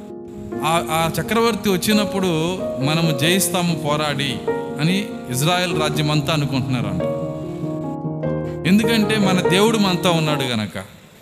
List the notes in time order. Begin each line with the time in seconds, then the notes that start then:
Already playing: A#2 F#3 G#3 A#3 C#4
0.09 F4
0.33 G#3
0.52 A#2 F4
0.77 A#3
1.00 G#3
1.24 A#3
1.46 G#3
1.68 A#3
1.91 C#4 C#5
2.16 A#3
2.39 C4
2.60 A#3 D#5
2.81 F3 C5
3.04 A#3 C#5
3.24 A#2 C5
3.46 F3
3.68 D#3
3.87 A#3
4.09 G#3
4.29 A#3
4.47 C#4 A#4
4.70 A#3
4.89 C4
5.11 A#3
5.31 F3
5.51 A#3
5.70 D#2 F#4
5.94 D#3
6.14 C#3
6.36 D#3
6.59 C#3
6.81 D#3
7.00 A#3 C#5
7.21 D#3
7.43 F3
7.62 D#3
7.84 C#4
8.04 D#3
8.23 D#2 C5
8.44 A#2
8.64 G#2
8.84 D#3 A#4
9.02 C#3 G#4
9.23 D#3 C5
9.45 A#3 A#4
9.67 D#3
9.86 F3
10.07 D#3
10.27 C#4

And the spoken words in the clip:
ఆ చక్రవర్తి వచ్చినప్పుడు మనము జయిస్తాము పోరాడి అని ఇజ్రాయెల్ రాజ్యం అంతా అనుకుంటున్నారంట. ఎందుకంటే మన దేవుడు మనతో ఉన్నాడు గనక.